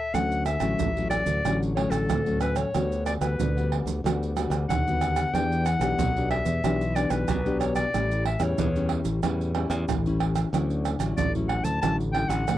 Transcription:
Already playing: trombone A4, clarinet E5
0.14 fingered electric bass D2, nylon-string guitar D3 F#3 A3 C#4, clarinet F#5, pandeiro, tamborim, maracas, surdo
0.32 pandeiro, maracas
0.46 clarinet E5, pandeiro, tamborim, maracas
0.60 fingered electric bass A1, nylon-string guitar F#3 A3 C#4, pandeiro, tamborim, maracas
0.79 fingered electric bass A1, nylon-string guitar A2, pandeiro, maracas, surdo
0.97 nylon-string guitar F#3 A3 C#4, pandeiro, maracas
1.10 clarinet D5, pandeiro, tamborim, maracas
1.26 fingered electric bass D2, pandeiro, maracas
1.45 fingered electric bass A1, nylon-string guitar D3 F#3 A3 C#4, pandeiro, tamborim, maracas, surdo
1.63 pandeiro, maracas
1.76 nylon-string guitar F#3 A3 C#4, clarinet C#5, pandeiro, tamborim
1.90 fingered electric bass A1, clarinet A4, pandeiro, tamborim, maracas
2.09 fingered electric bass D2, nylon-string guitar A2, pandeiro, tamborim, maracas, surdo
2.26 nylon-string guitar F#3 A3 C#4, pandeiro, maracas
2.41 clarinet B4, pandeiro, tamborim, maracas
2.56 clarinet C#5, pandeiro, tamborim, maracas
2.75 fingered electric bass D2, nylon-string guitar D3 G3 B3 F#4, pandeiro, tamborim, maracas, surdo
2.92 pandeiro, maracas
3.06 clarinet D5, pandeiro, tamborim, maracas
3.21 fingered electric bass D2, nylon-string guitar G3 B3 F#4, clarinet B4, pandeiro, tamborim, maracas
3.39 fingered electric bass D2, nylon-string guitar D3, pandeiro, maracas, surdo
3.57 nylon-string guitar G3 B3 F#4, pandeiro, maracas
3.72 pandeiro, tamborim
3.86 fingered electric bass D2, pandeiro, maracas
4.04 fingered electric bass D2, nylon-string guitar D3 G3 B3 F#4, pandeiro, tamborim, maracas, surdo
4.23 pandeiro, maracas
4.36 nylon-string guitar G3 B3 F#4, pandeiro, tamborim, maracas
4.50 fingered electric bass D2, pandeiro, tamborim, maracas
4.69 fingered electric bass D#2, nylon-string guitar D3, clarinet F#5, pandeiro, tamborim, maracas, surdo
4.87 nylon-string guitar G3 B3 F#4, pandeiro, maracas
5.01 pandeiro, tamborim, maracas
5.16 pandeiro, tamborim, maracas
5.33 fingered electric bass E2, nylon-string guitar E3 B3 D4 G4, clarinet G5, pandeiro, tamborim, maracas, surdo
5.52 pandeiro, maracas
5.66 clarinet F#5, pandeiro, tamborim, maracas
5.79 fingered electric bass B1, nylon-string guitar B3 D4 G4, pandeiro, tamborim, maracas
5.98 fingered electric bass B1, nylon-string guitar B2, pandeiro, maracas, surdo
6.17 nylon-string guitar B3 D4 G4, pandeiro, maracas
6.31 clarinet E5, pandeiro, tamborim
6.45 fingered electric bass E2, pandeiro, maracas
6.64 fingered electric bass B1, nylon-string guitar E3 B3 D4 G4, pandeiro, tamborim, maracas, surdo
6.81 pandeiro, maracas
6.95 nylon-string guitar B3 D4 G4, clarinet D5, pandeiro, tamborim, maracas
7.10 fingered electric bass B1, clarinet B4, pandeiro, tamborim, maracas
7.28 fingered electric bass B1, nylon-string guitar B2, pandeiro, tamborim, maracas, surdo
7.46 nylon-string guitar B3 D4 G4, pandeiro, maracas
7.59 clarinet C#5, pandeiro, tamborim, maracas
7.76 clarinet D5, pandeiro, tamborim, maracas
7.94 fingered electric bass A1, nylon-string guitar A2 G3 E4, pandeiro, tamborim, maracas, surdo
8.11 pandeiro, maracas
8.26 clarinet E5, pandeiro, tamborim
8.40 fingered electric bass E2, nylon-string guitar G3 C#4 E4, clarinet C#5, pandeiro, tamborim, maracas
8.58 fingered electric bass E2, nylon-string guitar E3, pandeiro, maracas, surdo
8.76 nylon-string guitar G3 C#4 E4, pandeiro, maracas
8.89 pandeiro, tamborim
9.05 fingered electric bass A1, pandeiro, maracas
9.23 fingered electric bass E2, nylon-string guitar A2 G3 C#4 E4, pandeiro, tamborim, maracas, surdo
9.41 pandeiro, maracas
9.55 nylon-string guitar G3 C#4 E4, pandeiro, tamborim
9.70 fingered electric bass E2, pandeiro, tamborim, maracas
9.88 fingered electric bass A1, nylon-string guitar E3, pandeiro, tamborim, maracas, surdo
10.06 nylon-string guitar G3 C#4 E4, pandeiro, maracas
10.20 pandeiro, tamborim
10.36 pandeiro, tamborim, maracas
10.53 fingered electric bass D2, nylon-string guitar D3 F#3 C#4 E4, pandeiro, tamborim, maracas, surdo
10.70 pandeiro, maracas
10.85 pandeiro, tamborim, maracas
10.99 fingered electric bass A1, nylon-string guitar F#3 C#4 E4, pandeiro, tamborim, maracas
11.17 fingered electric bass A1, nylon-string guitar A2, clarinet D5, pandeiro, maracas, surdo
11.35 nylon-string guitar F#3 C#4 E4, pandeiro, maracas
11.48 clarinet F#5, pandeiro, tamborim
11.63 fingered electric bass D2, clarinet A5, pandeiro, maracas
11.81 fingered electric bass A1, nylon-string guitar D3 F#3 C#4 E4, clarinet A5, pandeiro, tamborim, maracas, surdo
12.00 pandeiro, maracas
12.12 nylon-string guitar F#3 C#4, clarinet G5, pandeiro, tamborim
12.17 nylon-string guitar E4
12.28 fingered electric bass A1, clarinet F#5, pandeiro, tamborim, maracas
12.48 fingered electric bass D2, nylon-string guitar A2, pandeiro, tamborim, maracas, surdo

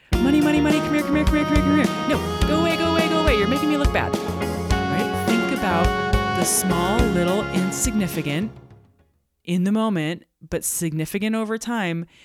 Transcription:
0.12 picked electric bass D#2, fm electric piano D#3 F#3 A#3 F4, clean electric guitar F#3 A#3 F4 A#4, ambient pad F#3 D#5 F5 A#5, tenor saxophone F4, kick, closed hi-hat
0.28 muted clean electric guitar stroke
0.41 clean electric guitar F#3 A#3 F4 A#4, closed hi-hat
0.56 picked electric bass D#2, clean electric guitar F#3 A#3 F4 A#4
0.70 picked electric bass D#3, tenor saxophone D#4, muted clean electric guitar stroke, snare, closed hi-hat
0.85 muted clean electric guitar stroke
0.99 tenor saxophone C#4, closed hi-hat
1.13 picked electric bass D#2, muted clean electric guitar stroke
1.27 tenor saxophone D#4, muted clean electric guitar stroke, kick, closed hi-hat
1.41 muted clean electric guitar stroke
1.56 picked electric bass F#2, kick, closed hi-hat
1.70 muted clean electric guitar stroke
1.84 tenor saxophone D#4, muted clean electric guitar stroke, snare, closed hi-hat
1.98 muted clean electric guitar stroke
2.13 picked electric bass E2, clean electric guitar F#3 A#3 F4 A#4, tenor saxophone G#4, open hi-hat
2.27 muted clean electric guitar stroke
2.40 picked electric bass F2, fm electric piano F3 G#3 C#4 G#4, clean electric guitar G#3 C#4 F4 G#4, ambient pad G#4 C#5 C#6, kick, closed hi-hat
2.56 muted clean electric guitar stroke
2.70 clean electric guitar G#3 C#4 F4 G#4, closed hi-hat
2.84 picked electric bass F2, clean electric guitar G#3 C#4 F4 G#4
2.99 picked electric bass F3, muted clean electric guitar stroke, snare, closed hi-hat
3.13 muted clean electric guitar stroke
3.27 kick, closed hi-hat
3.42 picked electric bass F2, muted clean electric guitar stroke
3.56 muted clean electric guitar stroke, closed hi-hat
3.71 muted clean electric guitar stroke
3.85 picked electric bass F2, kick, closed hi-hat
3.99 muted clean electric guitar stroke
4.13 muted clean electric guitar stroke, snare, closed hi-hat
4.27 picked electric bass F2, muted clean electric guitar stroke, closed hi-hat
4.41 picked electric bass E2, clean electric guitar G#3 C#4 F4 G#4, open hi-hat
4.56 picked electric bass F2, muted clean electric guitar stroke
4.70 picked electric bass F#2, fm electric piano F#3 G#3 C#4 G#4, clean electric guitar G#3 C#4 F#4 G#4, tenor saxophone F#4, ambient pad G#4 C#5 F#5, kick, closed hi-hat
4.84 muted clean electric guitar stroke
4.98 clean electric guitar G#3 C#4 F#4 G#4, closed hi-hat
5.13 picked electric bass F#2, clean electric guitar G#3 C#4 F#4 G#4
5.27 picked electric bass F#3, tenor saxophone F4, muted clean electric guitar stroke, snare, closed hi-hat
5.41 muted clean electric guitar stroke
5.56 tenor saxophone F#4, closed hi-hat
5.70 picked electric bass F#2, muted clean electric guitar stroke
5.84 muted clean electric guitar stroke, kick, closed hi-hat
5.99 muted clean electric guitar stroke
6.13 picked electric bass G#2, tenor saxophone F#4, kick, closed hi-hat
6.28 muted clean electric guitar stroke
6.42 muted clean electric guitar stroke, snare, closed hi-hat
6.56 muted clean electric guitar stroke
6.70 picked electric bass C2, clean electric guitar G#3 C#4 F#4 G#4, tenor saxophone F4, open hi-hat
6.84 muted clean electric guitar stroke, closed hi-hat
6.97 picked electric bass C#2, fm electric piano F3 G#3 C#4 G#4, clean electric guitar G#3 C#4 F4 G#4, ambient pad F5, kick, closed hi-hat
7.13 muted clean electric guitar stroke
7.26 clean electric guitar G#3 C#4 F4 G#4, closed hi-hat
7.41 picked electric bass C#2, clean electric guitar G#3 C#4 F4 G#4
7.55 picked electric bass C#3, muted clean electric guitar stroke, snare, closed hi-hat
7.70 muted clean electric guitar stroke
7.85 kick, closed hi-hat
7.98 picked electric bass C#2, muted clean electric guitar stroke
8.13 muted clean electric guitar stroke, snare
8.27 muted clean electric guitar stroke, snare
8.41 picked electric bass C#2, high tom
8.56 muted clean electric guitar stroke, high tom
8.70 picked electric bass C#2, muted clean electric guitar stroke, mid tom
8.84 muted clean electric guitar stroke, mid tom
8.99 picked electric bass D#2, clean electric guitar G#3 C#4 F4 G#4, floor tom
9.13 picked electric bass C#2, muted clean electric guitar stroke, floor tom

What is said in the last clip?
money, money, money, come here, come here, come here, come here, come here? No, go away, go away, go away. You're making me look bad. Right? Think about the small, little, insignificant, in the moment, but significant over time